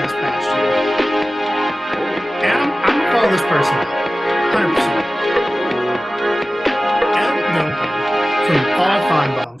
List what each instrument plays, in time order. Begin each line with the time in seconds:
Already playing: ambient pad F3 G#3 C4 D#4 G#4, synth texture G#4 D#6
0.04 808-style bass F1, synth texture G5, kick, closed hi-hat
0.28 808-style bass F1, kick
0.52 closed hi-hat
0.75 open hi-hat
0.99 snare, closed hi-hat
1.22 808-style bass F1, kick, closed hi-hat
1.46 closed hi-hat
1.69 808-style bass F1, kick
1.93 808-style bass A#1, ambient pad A#3 C#4 G#4, synth texture A#4 G#5 C#6, kick, closed hi-hat
2.17 808-style bass A#1, kick
2.40 808-style bass A#2, closed hi-hat
2.64 808-style bass A#1, kick, closed hi-hat
2.88 snare, closed hi-hat
3.11 closed hi-hat
3.24 cross-stick
3.35 closed hi-hat
3.82 808-style bass A#1, kick, closed hi-hat
4.06 808-style bass A#1, kick
4.30 closed hi-hat
4.53 808-style bass A#1, kick, cross-stick, closed hi-hat
4.77 snare, closed hi-hat
5.00 808-style bass A#1, kick, closed hi-hat
5.24 closed hi-hat
5.36 cross-stick
5.47 808-style bass A#1, kick
5.71 808-style bass F1, ambient pad C4 D#4, synth texture G#4 F5 D#6, kick, closed hi-hat
5.95 808-style bass F1, kick
6.18 808-style bass D#1, closed hi-hat
6.42 808-style bass F1, kick, closed hi-hat
6.66 snare, closed hi-hat
6.89 closed hi-hat
7.01 808-style bass C2, cross-stick
7.13 closed hi-hat
7.60 808-style bass F1, kick, closed hi-hat
7.84 808-style bass F1, kick
8.08 closed hi-hat
8.31 open hi-hat
8.55 snare, closed hi-hat
8.78 808-style bass F1, kick, closed hi-hat
9.02 closed hi-hat
9.25 808-style bass F1, kick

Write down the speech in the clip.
this past year, oh, and I'm I'm gonna call this person out, hundred percent. ooh, Elle Duncan from the Paul Finebaum